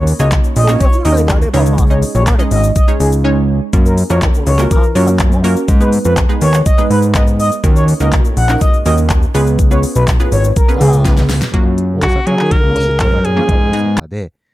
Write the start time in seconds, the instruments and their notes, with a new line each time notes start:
Already playing: analog synth bass D#2
0.07 open hi-hat, shaker
0.19 analog synth bass C#2, synth pluck A#3 C#4 D#4 F#4 C#5, analog synth lead D#5, shaker
0.32 kick, clap, closed hi-hat, shaker
0.44 shaker
0.56 analog synth bass A#1, analog synth lead D#5, open hi-hat, shaker
0.68 synth pluck A#3 C#4 D#4 F#4 C#5, clap, shaker
0.80 analog synth lead C#5, kick, closed hi-hat, shaker
0.93 shaker
1.05 analog synth bass D#2, synth pluck A#3 C#4 D#4 F#4 A#4, analog synth lead D#5, open hi-hat, shaker
1.17 shaker
1.29 kick, clap, closed hi-hat, shaker
1.42 shaker
1.53 analog synth bass C#2, synth pluck G#3 C#4 D#4 G#4 C#5, open hi-hat, shaker
1.66 shaker
1.78 kick, closed hi-hat, shaker
1.90 synth pluck G#3 C#4 D#4 G#4 D#5, analog synth lead C#5, shaker
2.02 open hi-hat, shaker
2.15 analog synth bass A#1, analog synth lead C#5, shaker
2.27 kick, clap, closed hi-hat, shaker
2.39 synth pluck G#3 C#4 D#4 G#4 D#5, shaker
2.51 analog synth bass G#1, analog synth lead D#5, open hi-hat, shaker
2.64 shaker
2.76 analog synth lead D#5, kick, closed hi-hat, shaker
2.88 synth pluck G#3 C#4 D#4 G#4 C#5, shaker
3.00 analog synth bass C#2, analog synth lead G#4, open hi-hat, shaker
3.12 shaker
3.24 synth pluck G#3 C#4 D#4 G#4 C#5
3.73 analog synth bass F#2, synth pluck A#3 C#4 F4 F#4 A#4, kick, closed hi-hat, shaker
3.85 analog synth lead A#4, shaker
3.98 open hi-hat, shaker
4.10 analog synth bass F2, synth pluck A#3 C#4 F4 F#4 A#4, analog synth lead C#5, shaker
4.22 kick, clap, closed hi-hat, shaker
4.34 shaker
4.47 analog synth bass C#2, analog synth lead C#5, open hi-hat, shaker
4.59 synth pluck A#3 C#4 F4 F#4 A#4, clap, shaker
4.71 analog synth lead A#4, kick, closed hi-hat, shaker
4.83 shaker
4.95 analog synth bass F#2, synth pluck A#3 C#4 F4 F#4 A#4, analog synth lead C#5, open hi-hat, shaker
5.07 shaker
5.19 kick, clap, closed hi-hat, shaker
5.32 shaker
5.44 synth pluck A#3 C#4 F4 F#4 A#4, open hi-hat, shaker
5.56 shaker
5.68 analog synth bass G#2, kick, closed hi-hat, shaker
5.80 synth pluck G#3 B3 D#4 G#4 B4, analog synth lead B4, shaker
5.93 open hi-hat, shaker
6.05 analog synth bass F2, analog synth lead B4, shaker
6.17 kick, clap, closed hi-hat, shaker
6.29 synth pluck G#3 B3 D#4 G#4 B4, shaker
6.41 analog synth bass D#2, analog synth lead C#5, open hi-hat, shaker
6.54 clap, shaker
6.66 analog synth lead D#5, kick, closed hi-hat, shaker
6.78 synth pluck G#3 B3 D#4 G#4 B4, shaker
6.90 analog synth bass G#2, analog synth lead B4, open hi-hat, shaker
7.02 shaker
7.15 synth pluck G#3 B3 D#4 G#4 B4, analog synth lead D#5, kick, clap, closed hi-hat, shaker
7.27 shaker
7.40 analog synth lead D#5, open hi-hat, shaker
7.52 shaker
7.64 analog synth bass D#2, synth pluck A#3 C#4 D#4 F#4 A#4, kick, closed hi-hat, shaker
7.76 analog synth lead C#5, shaker
7.88 open hi-hat, shaker
8.00 analog synth bass C#2, synth pluck A#3 C#4 D#4 F#4 A#4, analog synth lead D#5, shaker
8.12 kick, clap, closed hi-hat, shaker
8.25 shaker
8.37 analog synth bass A#1, analog synth lead F#5, open hi-hat, shaker
8.49 synth pluck A#3 C#4 D#4 F#4 A#4, clap, shaker
8.61 analog synth lead D#5, kick, closed hi-hat, shaker
8.73 shaker
8.85 analog synth bass D#2, synth pluck A#3 C#4 D#4 F#4 A#4, analog synth lead D#5, open hi-hat, shaker
8.98 shaker
9.10 kick, clap, closed hi-hat, shaker
9.22 shaker
9.34 analog synth bass C#2, synth pluck B3 C#4 F4 G#4 B4, open hi-hat, shaker
9.47 shaker
9.59 kick, closed hi-hat, shaker
9.71 synth pluck B3 C#4 F4 G#4 B4, analog synth lead C#5, shaker
9.83 open hi-hat, shaker
9.95 analog synth bass B1, analog synth lead B4, shaker
10.08 kick, clap, closed hi-hat, shaker
10.20 synth pluck B3 C#4 F4 G#4 B4, shaker
10.32 analog synth bass G#1, analog synth lead C#5, open hi-hat, shaker
10.44 shaker
10.56 analog synth lead A#4, kick, closed hi-hat, shaker
10.68 synth pluck B3 C#4 F4 G#4 B4, shaker
10.81 analog synth bass C#2, analog synth lead G#4, open hi-hat, shaker
10.93 shaker
11.05 synth pluck B3 C#4 F4 G#4 B4, kick, snare, closed hi-hat, shaker
11.17 snare, shaker
11.29 snare, open hi-hat, shaker
11.42 snare, shaker
11.54 analog synth bass F#2, synth pluck A#3 C#4 F4 F#4, kick, closed hi-hat
11.78 closed hi-hat
12.02 synth pluck A#3 C#4 F4 F#4, alto saxophone F#4, kick, clap, closed hi-hat
12.27 analog synth bass F#3, alto saxophone G#4, closed hi-hat
12.39 clap
12.51 alto saxophone A#4, kick, closed hi-hat
12.63 analog synth bass C#2
12.76 closed hi-hat
13.00 analog synth bass F#2, alto saxophone A#4, kick, clap, closed hi-hat
13.25 alto saxophone G#4, closed hi-hat
13.36 synth pluck A#3 C#4 F4 G#4
13.49 analog synth bass G#2, kick, closed hi-hat
13.73 synth pluck G#3 B3 D#4 G#4, closed hi-hat